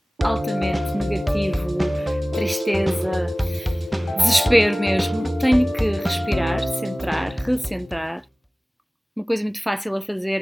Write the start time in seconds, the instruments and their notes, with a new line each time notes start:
0.19 fm bass D2, tine electric piano D3 D4 F4 A4 C5, soft synth lead F5, kick, closed hi-hat
0.36 closed hi-hat
0.48 closed hi-hat
0.62 fm bass D2, closed hi-hat
0.73 fm bass D2, snare
0.89 closed hi-hat
1.00 fm bass C2, closed hi-hat
1.15 closed hi-hat
1.27 fm bass D2, soft synth lead D5, kick, closed hi-hat
1.42 closed hi-hat
1.53 fm bass C2, kick, closed hi-hat
1.68 closed hi-hat
1.80 fm bass D2, soft synth lead D5, snare
1.95 closed hi-hat
2.06 fm bass D2, soft synth lead C5, closed hi-hat
2.22 closed hi-hat
2.32 fm bass F2, tine electric piano E4 F4 A4 C5, closed hi-hat
2.48 closed hi-hat
2.60 closed hi-hat
2.74 fm bass F2, closed hi-hat
2.86 fm bass F2, snare
3.01 closed hi-hat
3.13 fm bass E2, closed hi-hat
3.28 closed hi-hat
3.39 fm bass F2, kick, closed hi-hat
3.54 closed hi-hat
3.66 fm bass E2, kick, closed hi-hat
3.81 closed hi-hat
3.92 fm bass F2, snare
4.07 tine electric piano E5 G5, closed hi-hat
4.19 fm bass F2, tine electric piano F5 A5, closed hi-hat
4.34 tine electric piano D5 F5, closed hi-hat
4.45 fm bass F2, tine electric piano D4 F4 A4 A#4, soft synth lead F5, kick, closed hi-hat
4.61 closed hi-hat
4.73 closed hi-hat
4.86 fm bass F2, closed hi-hat
4.99 fm bass F2, snare
5.13 closed hi-hat
5.25 fm bass E2, closed hi-hat
5.40 closed hi-hat
5.52 fm bass F2, soft synth lead D5, kick, closed hi-hat
5.67 closed hi-hat
5.79 fm bass E2, kick, closed hi-hat
5.93 closed hi-hat
6.05 fm bass F2, soft synth lead F5, snare
6.20 closed hi-hat
6.31 fm bass C2, tine electric piano C3 C4 E4 G4 C5, soft synth lead E5, kick, closed hi-hat
6.47 closed hi-hat
6.58 closed hi-hat
6.73 closed hi-hat
6.85 closed hi-hat
6.99 fm bass C2, closed hi-hat
7.11 fm bass C2, snare
7.26 closed hi-hat
7.38 fm bass C2, kick, closed hi-hat
7.53 closed hi-hat
7.64 fm bass C2, kick, closed hi-hat
7.79 closed hi-hat
7.91 fm bass D2, kick, closed hi-hat
8.05 closed hi-hat
8.17 fm bass C2, snare
8.32 closed hi-hat
8.44 fm bass C2, kick, closed hi-hat
8.59 closed hi-hat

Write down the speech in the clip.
altamente negativo, tristeza, desespero mesmo, tenho que respirar, centrar, recentrar. Uma coisa muito fácil a fazer